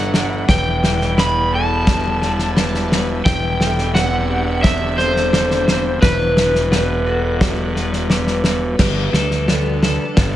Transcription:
Already playing: G1 G3 B3 D4 A4 B4 E5 F#5
0.14 D4, snare
0.48 E1 E2 G3 E4 B4 G5, kick, snare
0.84 snare
1.01 snare
1.18 B3 B4 B5, snare
1.53 F#4 A4 A5
1.87 G3, kick, snare
2.22 B3, snare
2.39 snare
2.57 G3 B4, snare
2.74 snare
2.91 B3, snare
3.25 E1 E3 C4 D4 B4 G5, kick, snare
3.60 A4, snare
3.78 snare
3.94 C4 B4 F#5, snare
4.30 G4
4.63 D3 E5, kick, snare
4.98 C4 A4 C5, snare
5.16 snare
5.33 D3, snare
5.51 snare
5.68 C4, snare
6.02 E1 E2 F#4 B4, kick, snare
6.37 snare
6.55 snare
6.72 B3 B4, snare
7.06 F#4 A4
7.41 G3, kick, snare
7.76 B3, snare
7.93 snare
8.10 G3 B4, snare
8.27 snare
8.44 B3, snare
8.79 G1 G3 D4 A4 B4 D5, kick, snare, crash
9.13 D2 A4, snare
9.31 snare
9.48 B3 A4, snare
9.83 A4 B4, snare
10.17 G1 B3, kick, snare

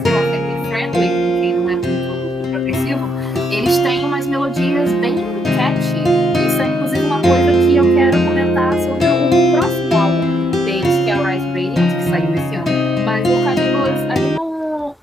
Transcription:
0.05 C#3 F3 A#3 C#4 A#4
0.64 C#4
0.93 F3 F4
1.83 C3 G4
2.44 C4
2.73 C3 E4
3.36 E4 G4
3.66 C#3 F4
3.97 C#4
4.56 F3 D#4
4.86 G#3
5.17 F4
5.45 C3 D#3 G#3 D#4
5.76 G#3
6.05 F4
6.35 C3 D#4
6.65 C#3
6.94 D#3 G4
7.23 F2 F3 G#3 C4 F4
7.54 C4
7.83 G#3
8.12 F3 D#4
8.72 G#4
9.00 C3 C4 E4
9.32 F4
9.62 G4
9.91 E3 E4
10.22 C4
10.53 G4
10.82 C#3 F4
11.15 C#4
11.76 F3 D#4
12.06 D#3
12.37 C#3
12.66 C3 D#4
12.97 G#3
13.25 F4
13.56 C3 D#4
13.85 C#3
14.16 D#3 G4

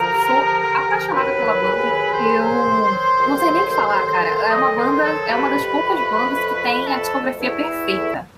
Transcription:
Already playing: F3 F4 A#4 A#5
0.11 D3 G4
0.37 F3
0.63 D3
0.87 F3
1.11 D#2 D#3 F#4 B4 B5
1.37 F#3
1.62 D#3 G#4
1.87 F#3
2.11 D#3 C5 C6
2.38 F#3
2.64 D#3
2.91 F#3
3.17 D#2 D#3 A4
3.44 F#3
3.71 D#3
3.98 F#3
4.25 D#3
4.50 F#3 D#5 D#6
4.76 D#3 C5 C6
5.03 F#3 A4 A5
5.29 F2 A3 G4 B4 B5
5.82 F4
6.33 A4
6.86 A4 A5
7.40 E2 A3 E4 B4 E5
7.95 A4

